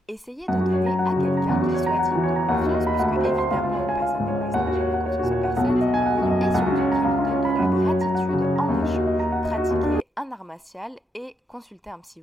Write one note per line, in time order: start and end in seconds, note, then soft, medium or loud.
0.48 1.46 F#2 soft
0.48 0.69 F#5 soft
0.61 0.81 F#4 soft
0.73 0.94 C#5 soft
0.86 1.07 A#5 medium
0.99 1.19 F#5 soft
1.12 1.32 F#4 soft
1.16 1.43 C#3 soft
1.25 1.44 C#5 soft
1.37 1.49 A#5 medium
1.49 2.46 E2 medium
1.49 1.69 F#5 medium
1.61 1.81 F#4 soft
1.74 1.94 C#5 medium
1.86 2.06 A#5 medium
1.99 2.19 F#5 soft
2.11 2.42 E3 soft
2.11 2.31 F#4 soft
2.23 2.43 C#5 medium
2.36 2.48 A#5 medium
2.49 2.98 D#2 medium
2.49 2.69 F#5 medium
2.61 2.81 F#4 medium
2.66 2.92 D#4 soft
2.74 2.94 D#5 medium
2.87 2.99 B5 medium
2.99 3.48 D2 medium
2.99 3.19 F#5 soft
3.12 3.32 F#4 soft
3.16 3.43 C4 soft
3.25 3.45 C5 soft
3.38 3.50 C6 medium
3.51 4.51 C#2 soft
3.51 3.71 F5 soft
3.64 3.84 F4 soft
3.76 3.96 C#5 soft
3.89 4.09 G#5 medium
4.02 4.22 F5 soft
4.15 4.35 F4 soft
4.20 4.47 G#2 soft
4.28 4.49 C#5 soft
4.41 4.54 G#5 soft
4.54 5.53 D#2 medium
4.54 4.75 F#5 medium
4.67 4.88 F#4 soft
4.81 5.01 C#5 soft
4.94 5.14 F#5 soft
5.06 5.26 C#5 soft
5.19 5.50 A#2 soft
5.19 5.39 F#4 soft
5.32 5.52 C#5 medium
5.44 5.55 F#5 medium
5.57 6.52 B1 medium
5.57 5.76 F#5 medium
5.69 5.89 F#4 soft
5.81 6.01 D#5 soft
5.94 6.13 G#5 medium
6.06 6.25 F#5 soft
6.18 6.37 F#4 medium
6.22 6.48 F#2 medium
6.30 6.50 D#5 medium
6.42 6.55 G#5 medium
6.54 7.03 C#2 medium
6.54 6.75 F#5 medium
6.67 6.87 F#4 medium
6.71 6.98 C#4 medium
6.79 7.00 C#5 medium
6.92 7.05 A#5 medium
7.05 7.57 C#2 medium
7.05 7.26 F5 soft
7.18 7.51 C#4 soft
7.18 7.40 F4 soft
7.31 7.53 C#5 soft
7.45 7.59 B5 medium
7.59 8.65 F#2 medium
7.59 7.81 F#5 soft
7.73 7.95 F#4 soft
7.87 8.09 C#5 soft
8.01 8.23 A#5 medium
8.15 8.37 F#5 soft
8.29 8.50 F#4 soft
8.33 8.62 C#3 soft
8.42 8.64 C#5 soft
8.56 8.69 A#5 soft
8.69 9.67 D#2 medium
8.82 9.02 D#4 soft
8.95 9.15 F#4 soft
9.07 9.27 D#5 soft
9.19 9.40 A#5 medium
9.32 9.52 F#5 soft
9.45 9.65 D#5 soft
9.58 9.70 F#4 medium
9.70 10.00 D#2 medium
9.83 10.00 D4 medium
9.95 10.00 G#4 soft